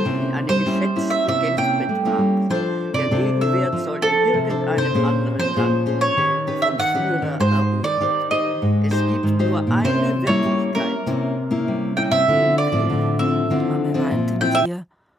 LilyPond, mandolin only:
\new Staff \with { instrumentName = "Mandolin" } { \time 4/4 \key c \mixolydian \tempo 4 = 98 c''8. c''4 e''16 e''8 g''4 r8 | c''8. d''8. e''4 a'4~ a'16 c''16~ | c''8. c''4 des''4 e''16 ges''8. r16 | c''8. d''8. ees''4 c''4 r8 |
c''8. des''8. bes'2 g''16 e''16~ | \key d \minor e''8 d''4 e''2 g''16 e''16 | }